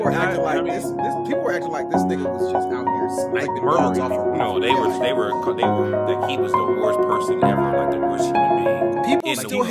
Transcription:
<<
  \new Staff \with { instrumentName = "Upright piano" } { \time 6/8 \key cis \mixolydian \tempo 4. = 65 << { r4. gis''8 r4 | r4. ais''8 r4 | r4. ais''8 r4 | r4. bis''8 r4 |
r4. gis''8 r4 | } \\ { eis''16 eis'16 cis''16 eis'16 eis''16 eis'8 eis'16 cis''16 eis'16 gis''16 eis'16 | fis''16 fis'16 cis''16 fis'16 fis''16 fis'8 fis'16 cis''16 fis'16 ais''16 fis'16 | fis''16 fis'16 dis''16 fis'16 fis''16 fis'8 fis'16 dis''16 fis'16 ais''16 fis'16 | fis''16 fis'16 dis''16 fis'16 fis''16 fis'8 fis'16 dis''16 fis'16 bis''16 fis'16 |
eis''16 eis'16 cis''16 eis'16 eis''16 eis'8 eis'16 cis''16 eis'16 gis''16 eis'16 | } >> }
  \new Staff \with { instrumentName = "Upright piano" } { \clef bass \time 6/8 \key cis \mixolydian cis,2. | fis,2. | fis,2. | gis,2. |
cis,2. | }
>>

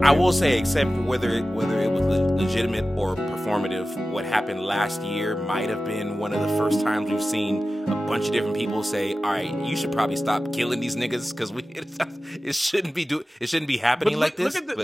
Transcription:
<<
  \new Staff \with { instrumentName = "Steel-string acoustic guitar" } { \time 4/4 \key cis \minor \tempo 4 = 77 <fis, cis fis a cis' fis'>8 <fis a cis' fis'>8 <fis a cis' fis'>8 <fis a cis' fis'>8 <fis, cis fis a cis' fis'>4 <fis a cis' fis'>4 | <e b e' fis'>8 <b e' fis'>8 <e b e' fis'>8 <b e' fis'>8 <e b e' fis'>4 <e b e' fis'>4 | <gis, dis gis bis dis' gis'>8 <gis bis dis' gis'>8 <gis bis dis' gis'>8 <gis bis dis' gis'>8 <gis, dis gis bis dis' gis'>4 <gis bis dis' gis'>4 | <cis e b cis' gis'>1 | }
  \new Staff \with { instrumentName = "Fingered electric bass" } { \clef bass \time 4/4 \key cis \minor fis,,8. fis,,4.~ fis,,16 fis,,4 fis,,8 | r1 | r1 | r1 | }
>>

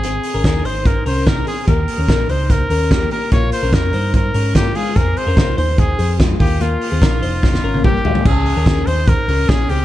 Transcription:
<<
  \new Staff \with { instrumentName = "Trumpet" } { \time 4/4 \key ees \mixolydian \tempo 4 = 146 aes'4. c''8 bes'8 c''8 bes'8 aes'8 | bes'4. c''8 bes'4. bes'8 | des''8 c''8 bes'4 bes'4 g'8 aes'8 | bes'8 c''4 c''8 aes'4 r8 g'8 |
f'2. g'4 | aes'4. c''8 bes'4 aes'8 g'8 | }
  \new Staff \with { instrumentName = "Clean electric guitar" } { \time 4/4 \key ees \mixolydian <c' aes'>8. <des' bes'>16 bes'8 <ees' c''>4 <des' bes'>8 <ees' bes'>8 <c' aes'>8 | <bes g'>8. <des' bes'>16 <ees' bes'>8 <ees' c''>4 <des' bes'>8 <bes g'>8 <bes g'>8 | <bes f'>8. <des' bes'>16 bes'8 <ees' c''>4 <des' bes'>8 <bes f'>8 <aes f'>8 | <c' aes'>8. <des' bes'>16 <f' bes'>8 <ees' c''>4 <c' aes'>8 <aes f'>8 <bes f'>8 |
<bes f'>8. <c' aes'>16 <ees' bes'>8 <ees' c''>4 <des' bes'>8 <bes g'>8 <aes f'>8 | <des' aes'>8. <des' bes'>16 <des' bes'>8 <ees' c''>4 <des' bes'>8 <des' aes'>8 <c' aes'>8 | }
  \new Staff \with { instrumentName = "Fingered electric bass" } { \clef bass \time 4/4 \key ees \mixolydian aes,,8 r16 aes,,16 ees,8 aes,,4 c,4 r8 | ees,8 r16 ees,16 bes,,8 des,4 ees,4 r8 | bes,,8 r16 bes,,16 f,8 g,4 aes,4 r8 | f,8 r16 f,16 c,8 ees,4 f,4 ees,8~ |
ees,8 r16 ees,16 bes,,8 f,,4 aes,,4 r8 | des,8. ees,8. ees,8. r16 des,8 bes,,8 des,8 | }
  \new DrumStaff \with { instrumentName = "Drums" } \drummode { \time 4/4 hh8 hho8 <hh bd sn>8 hho8 <hh bd>8 hho8 <hh bd sn>8 hho8 | <hh bd>8 hho8 <hh bd sn>8 hho8 <hh bd>8 hho8 <hh bd sn>8 hho8 | <hh bd>8 hho8 <hh bd sn>8 hho8 <hh bd>8 hho8 <hh bd sn>8 hho8 | <hh bd>8 hho8 <hh bd sn>8 hho8 <hh bd>8 hho8 <hh bd sn>8 <hho bd>8 |
hh8 hho8 <hh bd sn>8 hho8 <bd sn>16 sn8 tommh16 <bd toml>8 tomfh16 tomfh16 | <cymc bd>8 hho8 <hh bd sn>8 hho8 <hh bd>8 hho8 <hh bd sn>8 hho8 | }
>>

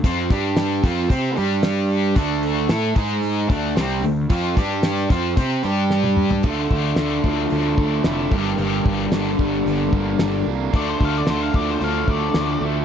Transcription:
<<
  \new Staff \with { instrumentName = "Lead electric guitar" } { \time 4/4 \key d \minor \tempo 4 = 112 r1 | r1 | r1 | r1 |
r1 | d''16 c''16 f''16 d''16 c''16 f''16 d''16 c''16 f''8 d''4 r8 | }
  \new Staff \with { instrumentName = "Overdriven electric guitar" } { \time 4/4 \key d \minor <f c' f'>8 <g d' g'>4 <f c' f'>8 <c' g' c''>8 <g d' g'>4. | <d a d'>4 <a e' a'>8 <gis dis' gis'>4 <d a d'>8 <c g c'>8 <d a>8 | <f c' f'>8 <g d' g'>4 <f c' f'>8 <c' g' c''>8 <g d' g'>4. | <d a d' f'>2.~ <d a d' f'>8 <g, d g bes d' g'>8~ |
<g, d g bes d' g'>2.~ <g, d g bes d' g'>8 r8 | <d a d' f'>1 | }
  \new Staff \with { instrumentName = "Overdriven electric guitar" } { \time 4/4 \key d \minor <f c' f'>8 <g d' g'>4 <f c' f'>8 <c' g' c''>8 <g d' g'>4. | <d a d'>4 <a e' a'>8 <gis dis' gis'>4 <d a d'>8 <c g c'>8 <d a>8 | <f c' f'>8 <g d' g'>4 <f c' f'>8 <c' g' c''>8 <g d' g'>4. | d4 d8 f8 d8 a8 e'8 g,8 |
g,4 d8 g8 d8 bes8 d'8 bes8 | d4 d8 f8 d8 a4 a8 | }
  \new Staff \with { instrumentName = "Picked electric bass" } { \clef bass \time 4/4 \key d \minor f,8 g,4 f,8 c8 g,4. | d,4 a,8 gis,4 d,8 c,8 d,8 | f,8 g,4 f,8 c8 g,4. | d,8 d,8 d,8 d,8 d,8 d,8 f,,8 g,,8 |
g,,8 g,,8 g,,8 g,,8 g,,8 g,,8 g,,8 c,8 | d,8 d,8 d,8 d,8 d,8 d,8 d,8 d,8 | }
  \new DrumStaff \with { instrumentName = "Drums" } \drummode { \time 4/4 <hho bd>8 <hho bd>8 <hho sn>8 <hho bd>8 <hho bd>8 hho8 <hho sn>8 hho8 | <hho bd>8 hho8 <hho sn>8 <hho bd>8 hho8 <hho bd>8 <hho sn>8 hho8 | <hho bd>8 <hho bd>8 <hho sn>8 <hho bd>8 <hho bd>8 hho8 sn16 tommh16 toml16 tomfh16 | <cymc bd>8 bd8 <hho sn>8 bd8 hho8 bd8 <hho sn>8 bd8 |
hho8 bd16 sn16 <hho sn>8 bd8 hho8 bd8 <hho sn>4 | <hho bd>8 bd8 <hho sn>8 bd8 hho8 bd8 <hho sn>4 | }
>>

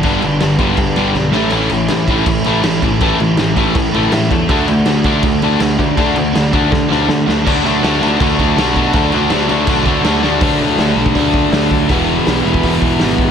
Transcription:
<<
  \new Staff \with { instrumentName = "Overdriven electric guitar" } { \time 4/4 \key d \lydian \tempo 4 = 162 <g, d g b d'>2.~ <g, d g b d'>8 <a, e a cis' e'>8~ | <a, e a cis' e'>2. <a, e a cis' e'>8 <a, e a cis' e'>8~ | <a, e a cis' e'>2. <a, e a cis' e'>8 r8 | <d a d' fis'>2.~ <d a d' fis'>8 <d a d' fis'>8 |
<d a d' fis'>2.~ <d a d' fis'>8 <d a d' fis'>8 | <d fis a d' fis'>8 <d fis a d' fis'>8 <d fis a d' fis'>8 <d fis a d' fis'>8 <d fis a d' fis'>8 <d fis a d' fis'>8 <d fis a d' fis'>8 <d fis a d' fis'>8 | <d fis a d' fis'>8 <d fis a d' fis'>8 <d fis a d' fis'>8 <d fis a d' fis'>8 <d fis a d' fis'>8 <d fis a d' fis'>8 <d fis a d' fis'>8 <d fis a d' fis'>8 | <d fis a d'>4. <d fis a d'>2~ <d fis a d'>8 |
<e gis b e'>4. <e gis b e'>2~ <e gis b e'>8 | }
  \new Staff \with { instrumentName = "Distorted electric guitar" } { \clef bass \time 4/4 \key d \lydian <g, d g>8 <g, d>8 <g, d>8 <g, d g>8 <g, d>8 <g, d g>8 <g, d>8 <a, e a>8 | <a, e a>8 <a, e>8 <a, e>8 <a, e a>8 <a, e>8 <a, e a>8 <a, e>8 <a, e>8 | <a, e a>8 <a, e>8 <a, e>8 <a, e a>8 <a, e>8 <a, e a>8 <a, e>8 <a, e>8 | <d a d'>8 <d a>8 <d a>8 <d a d'>8 <d a>8 <d a d'>8 <d a>8 <d a>8 |
<d a d'>8 <d a>8 <d a>8 <d a d'>8 <d a>8 <d a d'>8 <d a>8 <d a>8 | <d a d'>8 <d a d'>8 <d a d'>8 <d a d'>8 <d a d'>8 <d a d'>8 <d a d'>8 <d a d'>8 | <d a d'>8 <d a d'>8 <d a d'>8 <d a d'>8 <d a d'>8 <d a d'>8 <d a d'>8 <d a d'>8 | <d a d'>1 |
<e, b, e>1 | }
  \new Staff \with { instrumentName = "Overdriven electric guitar" } { \clef bass \time 4/4 \key d \lydian <g, d g>8 <g, d>8 <g, d>8 <g, d g>8 <g, d>8 <g, d g>8 <g, d>8 <a, e a>8 | <a, e a>8 <a, e>8 <a, e>8 <a, e a>8 <a, e>8 <a, e a>8 <a, e>8 <a, e>8 | <a, e a>8 <a, e>8 <a, e>8 <a, e a>8 <a, e>8 <a, e a>8 <a, e>8 <a, e>8 | <d a d'>8 <d a>8 <d a>8 <d a d'>8 <d a>8 <d a d'>8 <d a>8 <d a>8 |
<d a d'>8 <d a>8 <d a>8 <d a d'>8 <d a>8 <d a d'>8 <d a>8 <d a>8 | <d a d'>8 <d a d'>8 <d a d'>8 <d a d'>8 <d a d'>8 <d a d'>8 <d a d'>8 <d a d'>8 | <d a d'>8 <d a d'>8 <d a d'>8 <d a d'>8 <d a d'>8 <d a d'>8 <d a d'>8 <d a d'>8 | <d a d'>2 <d a d'>2 |
<e, b, e>2 <e, b, e>2 | }
  \new Staff \with { instrumentName = "Picked electric bass" } { \clef bass \time 4/4 \key d \lydian g,,8 g,,8 g,,8 g,,8 g,8 g,,8 b,,8 a,,8 | a,,8 a,,8 a,,4 a,,8 a,,8 a,,8 a,,8 | a,,8 a,,8 a,,8 a,,8 a,8 a,,8 a,8 e,8 | d,8 d,8 d,4 d,8 d,8 d,8 d,8 |
d,8 d,8 d,8 d,8 d8 d,8 d8 d,8 | d,8 d,8 d,8 d,8 d,8 d,8 b,,8 b,8 | d,8 d,8 d,8 d,8 b,,8 d,8 d,8 d,8 | d,8 d,8 d,8 b,,8 d,4 d,8 d,8 |
e,,4 b,,8 e,,8 e,,8 e,,8 gis,,4 | }
  \new DrumStaff \with { instrumentName = "Drums" } \drummode { \time 4/4 <cymc bd>8 cymc8 <cymc sn>8 <cymc bd>8 <cymc bd>8 cymc8 sn8 sn8 | cymc8 cymc8 <cymc sn>8 <cymc bd>8 <cymc bd>8 cymc8 <cymc sn>8 <cymc bd>8 | <cymc bd>8 cymc8 <cymc sn>8 <cymc bd>8 <cymc bd>8 cymc8 <cymc sn>8 <cymc bd>8 | <cymc bd>8 cymc8 <cymc sn>8 <cymc bd>8 <cymc bd>8 cymc8 <cymc sn>8 <cymc bd>8 |
<cymc bd>8 cymc8 <cymc sn>8 <cymc bd>8 <bd sn>8 sn8 sn8 sn8 | <cymc bd>8 cymc8 <cymc sn>8 cymc8 <cymc bd>8 <cymc bd>8 <cymc sn>8 <cymc bd>8 | <cymc bd>8 cymc8 <cymc sn>8 cymc8 <cymc bd>8 <cymc bd>8 <cymc sn>8 sn8 | <hho bd>4 <hho sn>8. bd16 <hho bd>8 bd8 <hho sn>8 bd8 |
<hho bd>4 <hho sn>8. bd16 <hho bd>8 bd8 <hho sn>8 bd8 | }
>>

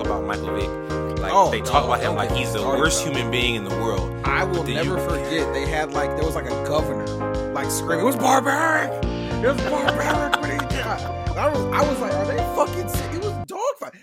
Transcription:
<<
  \new Staff \with { instrumentName = "String section" } { \time 4/4 \key bes \dorian \tempo 4 = 107 << { r1 | r1 | r1 | r1 |
\key bes \mixolydian <d'' d'''>1~ | <d'' d'''>1 | } \\ { r1 | r1 | r1 | r1 |
<bes' f''>1 | <b' g''>1 | } >> }
  \new Staff \with { instrumentName = "Grand piano" } { \time 4/4 \key bes \dorian << { r2 r8. <g' c''>16 <bes' ees''>16 <c'' f''>16 <bes' ees''>16 <c'' g''>16~ | <c'' g''>16 r2. r8. | r1 | r2. r16 <d'' g''>16 <c'' f''>16 <aes' d''>16~ |
\key bes \mixolydian <aes' d''>16 r16 <bes bes'>8 <c' c''>8 <d' d''>8 <f' f''>4. r8 | r8 b'8 <c' c''>8 <d' d''>8 <f' f''>4. r8 | } \\ { <ees' g' bes' c''>8 r16 <ees' g' bes' c''>8 r16 <ees' g' bes' c''>8. r4. r16 | <des' f' bes' des''>8 r16 <des' f' bes' des''>8 r16 <des' f' bes' des''>8. r16 <des' f' bes' des''>8. r16 <des' f' aes' des''>8~ | <des' f' aes' des''>8 r16 <des' f' aes' des''>8 r16 <des' f' aes' bes'>8. r16 <des' f' aes' des''>8. r16 <des' f' aes' des''>8 | <c' ees' aes' c''>8 r16 <c' ees' aes' c''>8 r16 <c' ees' aes' bes'>8 <d' f' bes' d''>8 <d' f' bes' d''>8. r8. |
r1 | r1 | } >> }
  \new Staff \with { instrumentName = "Grand piano" } { \clef bass \time 4/4 \key bes \dorian ees4. r2 r8 | bes,4. r2 des8~ | des4 r2. | aes,4. r8 bes,4. r8 |
\key bes \mixolydian <f bes d'>1 | r8 <g b d'>4. r2 | }
  \new Staff \with { instrumentName = "Fingered electric bass" } { \clef bass \time 4/4 \key bes \dorian ees,8 ees,8. r16 ees,8. r16 ees,8 ees,8 aes,,8 | bes,,8 bes,,8. r16 bes,,8. r16 bes,,8 bes,,8 des,8~ | des,8 des,8. r16 des,8. r16 des,8 des,8 g,,8 | aes,,8 aes,,8. r16 aes,,8 r2 |
\key bes \mixolydian bes,,8 bes,,8. r16 bes,,8. r16 bes,,8 bes,,8 f,,8 | g,,8 g,,8. r16 g,,8. r16 g,,8 g,,8 g,,8 | }
  \new DrumStaff \with { instrumentName = "Drums" } \drummode { \time 4/4 <hh bd>8 hh8 <hh bd>8 hh8 <hh bd>8 hh8 <hh bd>8 hh8 | <hh bd>8 hh8 <hh bd>8 hh8 <hh bd>8 hh8 <hh bd>8 <hh bd>8 | hh8 hh8 <hh bd>16 hh16 hh8 <hh bd>8 hh8 <hh bd>8 hh8 | <hh bd>8 hh8 <hh bd>8 hh16 hh16 r4 r4 |
<cymc bd>8 <hh tomfh>8 <hc hh bd sn>8 hh16 hh16 <hh bd>8 hh8 <hc hh bd sn>8 hh8 | <hh bd>8 <hh tomfh>8 <hc hh bd sn>16 hh16 hh16 hh16 <hh bd>8 hh8 <hc hh bd sn>8 hh8 | }
>>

